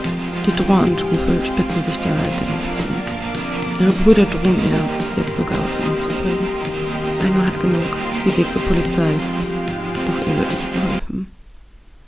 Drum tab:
RD |xxxxxxxx|xxxxxxxx|xxxxxxxx|xxxxxxxx|
TB |--x---x-|--x---x-|--x---x-|--x---x-|
SD |--o---o-|--o---o-|--o---o-|--o---o-|
BD |o--oo---|o--ooo--|o--oo---|o--oo---|

RD |xxxxxxxx|
TB |--x---x-|
SD |--o---o-|
BD |o--oo---|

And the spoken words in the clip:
Die Drohanrufe spitzen sich derweil dennoch zu. Ihre Brüder drohen ihr, jetzt sogar sie umzubringen. Einur hat genug, sie geht zur Polizei, doch ihr wird nicht geholfen.